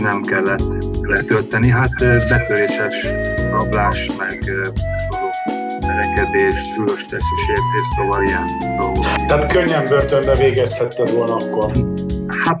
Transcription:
Already playing: G#3 B3 D#4 E4 F#4
0.11 closed hi-hat
0.23 G#3 B3 D#4 E4 F#4, closed hi-hat
0.46 E1, closed hi-hat
0.58 F#1 A3 C#4 E4 F#4 G#4, kick, closed hi-hat
0.82 closed hi-hat
0.94 kick, closed hi-hat
1.16 closed hi-hat
1.30 snare
1.51 muted upright bass stroke, closed hi-hat
1.63 F#1, kick, closed hi-hat
1.85 kick, closed hi-hat
1.99 C#2 D#5, closed hi-hat
2.20 closed hi-hat
2.33 E5, kick, closed hi-hat
2.55 closed hi-hat
2.67 A3 C#4 E4 F#4 B4, snare
2.91 closed hi-hat
3.02 A1 A3 C#4 E4 F#4 G#4 D#5, closed hi-hat
3.25 closed hi-hat
3.37 B1 A3 C#4 E4 F#4 A#4, kick, closed hi-hat
3.46 B4
3.60 closed hi-hat
3.73 closed hi-hat
3.94 kick, closed hi-hat
4.09 snare
4.30 muted upright bass stroke, closed hi-hat
4.42 A1, kick, closed hi-hat
4.65 closed hi-hat
4.76 F#1 E5, kick, closed hi-hat
4.99 closed hi-hat
5.12 F#5, closed hi-hat
5.33 closed hi-hat
5.46 A3 C#4 E4 F#4 B4, snare
5.70 closed hi-hat
5.81 E2 G#3 C#4 E4 F#4 B4 G#5, closed hi-hat
6.04 closed hi-hat
6.17 kick, closed hi-hat
6.39 closed hi-hat
6.51 kick, closed hi-hat
6.73 closed hi-hat
6.87 snare
7.09 muted upright bass stroke, closed hi-hat
7.21 E2 B5, kick, closed hi-hat
7.43 A5, kick, closed hi-hat
7.56 B2 B5, closed hi-hat
7.78 closed hi-hat
7.91 B1 G#5, kick, closed hi-hat
8.13 A5, closed hi-hat
8.25 D2 G3 C4 E4 F4 A4, snare
8.48 closed hi-hat
8.59 B1 G3 C4 E4 F4 A4 F5, closed hi-hat
8.82 closed hi-hat
8.94 C#2 F#3 B3 D#4 E4 G#4 G#5, kick, closed hi-hat
9.18 closed hi-hat
9.30 F#5, closed hi-hat
9.51 E5, kick, closed hi-hat
9.66 D#5, snare
9.87 closed hi-hat
10.00 C#5, kick, closed hi-hat
10.22 B1 D#5, closed hi-hat
10.34 G#1 F#5, kick, closed hi-hat
10.57 closed hi-hat
10.70 E5, closed hi-hat
10.91 D#5, closed hi-hat
11.04 F#3 B3 D#4 E4 G#4 C#5, snare
11.27 closed hi-hat
11.39 F#3 B3 D#4 E4 G#4, closed hi-hat
11.62 E1, closed hi-hat
11.74 F#1 F#3 A3 C#4 E4 G#4, kick, closed hi-hat
11.97 closed hi-hat
12.10 kick, closed hi-hat
12.32 closed hi-hat

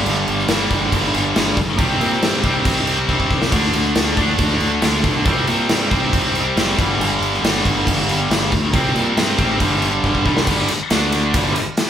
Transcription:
Already playing: G2 D3 G3
0.06 G1, crash
0.28 G1, crash
0.39 snare
0.48 G1 G2 D3 G3, snare, crash
0.71 G1, kick, crash
0.92 G1, kick, crash
1.14 G1 G2 D3 G3, crash
1.36 G1, snare, crash
1.57 F#1, kick, crash
1.78 C2 C3 G3 C4, kick, crash
2.01 A#2, crash
2.13 snare
2.22 G2, snare, crash
2.43 C2 C3 G3 C4, kick, crash
2.65 C2, kick, crash
2.87 crash
3.09 C2 C3 G3 C4, kick
3.20 kick
3.30 C2, kick
3.42 snare
3.52 D2 D3 A3 D4, kick, crash
3.73 D2, crash
3.85 snare
3.95 D2, snare, crash
4.17 D2 D3 A3 D4, kick, crash
4.38 D2, kick, crash
4.60 D2, crash
4.81 D2 D3 A3 D4, snare, crash
5.04 C2, kick, crash
5.25 C2 C3 G3 C4, kick, crash
5.47 A#2, crash
5.59 snare
5.69 G2, snare, crash
5.90 C2 C3 G3 C4, kick, crash
6.13 C2, kick, crash
6.35 crash
6.56 F#1 C3 G3 C4, snare, crash
6.78 G1 G2 D3 G3, kick, crash
6.99 G1, crash
7.21 G1, crash
7.34 snare
7.42 G1 G2 D3 G3, snare, crash
7.65 G1, kick, crash
7.87 G1, kick, crash
8.08 G1 G2 D3 G3, crash
8.30 G1, snare, crash
8.52 D2, kick, crash
8.73 C2 C3 G3 C4, kick, crash
8.96 A#2, crash
9.17 G2, snare, crash
9.38 A1 C3 G3 C4, kick, crash
9.60 G1 G2 D3 G3, kick, crash
9.82 crash
10.04 G1, kick
10.15 kick
10.25 C2 G2 D3 G3, kick
10.37 snare
10.47 G1 G2 D3 G3, kick, crash
10.68 muted fingered electric bass stroke, muted distorted electric guitar stroke, ride
10.90 D2 D3 A3 D4, snare, ride
11.12 ride
11.34 G1 G2 D3 G3, kick, ride
11.56 ride
11.77 snare, ride

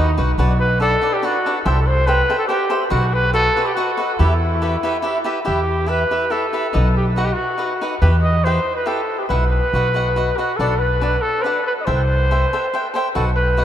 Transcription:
Already playing: D#2 D#4
0.18 B1 F#4 B4 D#5 F#5
0.38 B1 D4 F#4 B4 D5 F#5
0.60 B4
0.80 D4 A4 B4 D5 F#5
1.02 D4 B4 D5 F#5
1.13 G4
1.22 D4 F#4 B4 D5 F#5
1.46 D4 B4 D5 F#5
1.65 C2 A4 C5 E5 G5
1.87 C5
2.07 A4 B4 C5 E5 G5
2.29 A4 C5 E5 G5
2.39 A4
2.47 G4 A4 C5 E5 G5
2.70 A4 C5 E5 G5
2.90 B1 F#4 B4 D#5 F#5
3.14 B4
3.34 F#4 A4 B4 D#5 F#5
3.56 F#4 B4 D#5 F#5
3.65 G4
3.75 F#4 B4 D#5 F#5
3.97 F#4 B4 D#5 F#5
4.19 E2 E4 G4 B4 E5
4.62 E4 G4 B4 E5
4.83 E4 G4 B4 E5
5.02 E4 G4 B4 E5
5.24 E4 G4 B4 E5
5.45 E2 E4 G4 B4 E5
5.86 E4 G4 B4 E5
6.11 E4 G4 B4 E5
6.30 E4 G4 A4 B4 E5
6.53 E4 G4 B4 E5
6.73 B1 D#4 B4 D#5 F#5
6.97 G4
7.16 D#4 F#4 B4 D#5 F#5
7.25 G4
7.33 F#4
7.58 D#4 B4 D#5 F#5
7.81 D#4 B4 D#5 F#5
8.01 E2 E4 G4 B4 G5
8.22 D#5
8.44 E4 G4 B4 C5 G5
8.76 B4
8.86 E4 G4 A4 B4 G5
9.19 G4
9.29 B1 E4 B4 E5 F#5
9.51 B4
9.73 B1 F#4 B4 D#5 F#5
9.94 F#4 B4 D#5 F#5
10.16 F#4 B4 D#5 F#5
10.37 F#4 B4 D#5 F#5
10.57 B1 D4 A4 B4 D5 F#5
10.79 B4
11.01 D4 B4 D5 F#5
11.21 A4
11.40 D4 B4 C5
11.45 B4 D5 F#5
11.67 B4
11.81 D#5
11.85 C2 A4 C5 E5 G5
12.31 A4 C5 E5 G5
12.53 A4 C5 E5 G5
12.74 A4 C5 E5 G5
12.94 A4 C5 E5 G5
13.15 B1 F#4 A4 B4 D#5 F#5
13.36 B4
13.57 F#4 B4 D#5 F#5

